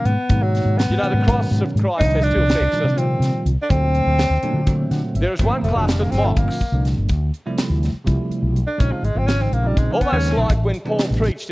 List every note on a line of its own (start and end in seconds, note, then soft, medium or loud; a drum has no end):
0.00 0.10 B2 medium
0.00 0.10 D#3 medium
0.00 0.10 F#3 medium
0.00 0.11 A#3 medium
0.00 0.10 C#4 medium
0.05 0.16 G#2 medium
0.05 0.44 B3 medium
0.05 closed hi-hat medium
0.29 0.61 G#2 loud
0.29 0.83 B2 medium
0.29 0.83 D#3 medium
0.29 0.83 F#3 medium
0.29 0.83 A#3 medium
0.29 0.84 D#4 medium
0.29 kick loud
0.29 closed hi-hat medium
0.43 0.79 F#3 medium
0.55 snare soft
0.55 closed hi-hat medium
0.65 0.87 G#2 medium
0.78 1.75 B3 medium
0.78 snare loud
0.78 closed hi-hat medium
0.90 1.01 G#2 medium
1.02 1.20 B2 medium
1.02 1.20 D#3 medium
1.02 1.21 F#3 medium
1.02 1.21 A#3 medium
1.02 1.21 C#4 medium
1.02 muted fretless electric bass stroke soft
1.02 closed hi-hat medium
1.14 1.45 G#2 medium
1.27 1.80 B2 medium
1.27 1.80 D#3 medium
1.27 1.80 F#3 medium
1.27 1.80 C#4 medium
1.27 1.80 A#4 medium
1.27 kick loud
1.27 closed hi-hat medium
1.51 1.62 G#2 loud
1.51 closed hi-hat medium
1.75 1.86 G#2 medium
1.75 closed hi-hat medium
1.97 2.31 C2 loud
1.97 2.52 A#2 medium
1.97 2.53 D#3 medium
1.97 2.53 F3 medium
1.97 2.53 G3 medium
1.97 2.53 D4 medium
1.97 2.24 D#4 loud
1.97 kick loud
1.97 closed hi-hat medium
2.23 3.00 D4 loud
2.23 closed hi-hat medium
2.36 2.57 C2 medium
2.49 snare loud
2.49 closed hi-hat medium
2.60 2.71 C2 medium
2.72 2.90 A#2 medium
2.72 2.90 D#3 medium
2.72 2.90 F3 medium
2.72 2.90 G3 medium
2.72 2.90 D#4 medium
2.72 muted fretless electric bass stroke soft
2.72 closed hi-hat medium
2.84 3.15 C3 medium
2.95 3.49 A#2 medium
2.95 3.49 D#3 medium
2.95 3.50 F3 medium
2.95 3.50 G3 medium
2.95 3.46 C4 medium
2.95 3.50 F4 medium
2.95 closed hi-hat medium
3.20 3.31 C3 medium
3.20 snare soft
3.20 closed hi-hat medium
3.46 3.56 C2 medium
3.46 closed hi-hat medium
3.62 3.71 D4 medium
3.69 4.01 D2 loud
3.69 4.23 A#2 medium
3.69 4.23 D3 medium
3.69 4.23 F#3 medium
3.69 4.23 A3 medium
3.69 4.91 C4 loud
3.69 4.23 C4 medium
3.69 kick loud
3.69 closed hi-hat medium
3.95 closed hi-hat medium
4.06 4.27 D2 medium
4.19 snare loud
4.19 closed hi-hat medium
4.30 4.40 D2 medium
4.43 4.60 A#2 medium
4.43 4.60 D3 medium
4.43 4.60 F#3 medium
4.43 4.61 A3 medium
4.43 4.61 D4 loud
4.43 closed hi-hat medium
4.54 4.85 D3 medium
4.67 5.20 A#2 medium
4.67 5.20 D3 medium
4.67 5.20 F#3 medium
4.67 5.20 A3 medium
4.67 5.20 C4 loud
4.67 kick loud
4.67 closed hi-hat medium
4.91 5.01 D3 medium
4.91 5.13 F#5 medium
4.91 snare soft
4.91 closed hi-hat medium
5.15 5.25 G#1 medium
5.15 5.38 E5 medium
5.15 closed hi-hat medium
5.39 5.49 G1 loud
5.39 5.66 A#2 medium
5.39 5.66 D3 medium
5.39 5.66 F3 medium
5.39 5.66 A3 medium
5.39 5.67 C4 loud
5.39 kick loud
5.39 closed hi-hat medium
5.63 5.73 F1 medium
5.63 5.78 A3 medium
5.63 closed hi-hat medium
5.75 6.07 F1 medium
5.75 5.93 A#2 medium
5.75 5.93 D3 medium
5.75 5.94 F3 medium
5.75 5.89 F#3 medium
5.75 5.94 A3 medium
5.75 5.94 D4 medium
5.88 6.02 G3 medium
5.88 snare loud
5.88 closed hi-hat medium
5.99 6.17 A#2 medium
5.99 6.17 D3 medium
5.99 6.17 F3 medium
5.99 6.17 A3 medium
5.99 6.12 A#3 medium
5.99 6.18 C4 medium
6.11 6.33 G1 medium
6.11 6.26 C4 medium
6.11 snare soft
6.11 closed hi-hat medium
6.23 6.59 A#2 medium
6.23 6.59 D3 medium
6.23 6.60 F3 medium
6.23 6.60 A3 medium
6.23 6.39 A3 medium
6.23 6.60 C4 medium
6.36 6.47 G1 medium
6.36 6.85 A#3 medium
6.36 kick loud
6.36 closed hi-hat medium
6.61 muted fretless electric bass stroke soft
6.61 kick medium
6.61 closed hi-hat medium
6.72 6.93 C2 medium
6.72 7.09 A#2 medium
6.72 7.09 D3 medium
6.72 7.10 F3 medium
6.72 7.10 A3 medium
6.72 7.10 D4 medium
6.85 snare soft
6.85 closed hi-hat medium
6.97 7.07 G1 medium
7.09 7.30 D2 medium
7.09 kick loud
7.09 closed hi-hat medium
7.34 closed hi-hat soft
7.46 7.90 C3 medium
7.46 7.90 F3 medium
7.46 7.90 G3 medium
7.46 7.91 A3 medium
7.46 7.91 E4 loud
7.58 snare loud
7.58 closed hi-hat medium
7.70 7.91 D2 medium
7.83 snare soft
7.83 closed hi-hat medium
8.05 8.17 C2 medium
8.05 8.59 C3 medium
8.05 8.60 F3 medium
8.05 8.60 G3 medium
8.05 8.60 A3 medium
8.05 8.60 E4 medium
8.05 kick loud
8.05 closed hi-hat medium
8.30 muted fretless electric bass stroke soft
8.30 closed hi-hat medium
8.43 8.64 B1 medium
8.56 closed hi-hat medium
8.67 8.81 D4 medium
8.78 8.90 A#1 loud
8.78 9.05 C#3 medium
8.78 9.05 F3 medium
8.78 9.05 G#3 medium
8.78 9.06 C4 medium
8.78 8.93 C#4 medium
8.78 9.06 D#4 medium
8.78 kick loud
8.78 closed hi-hat medium
8.92 9.06 F3 medium
9.03 9.14 G#1 medium
9.03 9.19 G#3 medium
9.03 closed hi-hat medium
9.15 9.47 G#1 medium
9.15 9.33 C#3 medium
9.15 9.33 F3 medium
9.15 9.34 G#3 medium
9.15 9.34 C4 medium
9.15 9.28 C4 medium
9.15 9.33 F4 medium
9.27 9.43 C#4 medium
9.27 snare loud
9.27 closed hi-hat medium
9.39 9.58 C#3 medium
9.39 9.57 F3 medium
9.39 9.57 G#3 medium
9.39 9.58 C4 medium
9.39 9.55 C4 medium
9.39 9.58 D#4 medium
9.52 9.73 A#1 medium
9.52 9.68 A#3 medium
9.52 closed hi-hat medium
9.63 9.99 C#3 medium
9.63 9.99 F3 medium
9.63 10.00 G#3 medium
9.63 10.00 C4 medium
9.63 10.00 D#4 medium
9.67 9.79 G3 medium
9.77 9.87 A#1 medium
9.77 9.94 G#3 medium
9.77 kick medium
9.77 closed hi-hat medium
9.92 10.02 A#3 medium
10.01 10.12 B3 medium
10.01 muted fretless electric bass stroke soft
10.01 kick medium
10.01 closed hi-hat medium
10.12 10.34 D#2 medium
10.12 10.49 C#3 medium
10.12 10.49 F3 medium
10.12 10.49 G#3 medium
10.12 10.58 C#4 medium
10.12 10.49 D#4 medium
10.12 10.50 C5 medium
10.26 snare soft
10.26 closed hi-hat medium
10.37 10.47 A#1 medium
10.49 10.71 A1 medium
10.49 kick loud
10.49 closed hi-hat medium
10.74 closed hi-hat medium
10.85 11.30 C3 medium
10.85 11.30 E3 medium
10.85 11.30 G3 medium
10.85 11.31 B3 medium
10.85 11.31 D4 medium
10.99 snare loud
10.99 closed hi-hat medium
11.10 11.31 A1 medium
11.24 snare soft
11.24 closed hi-hat medium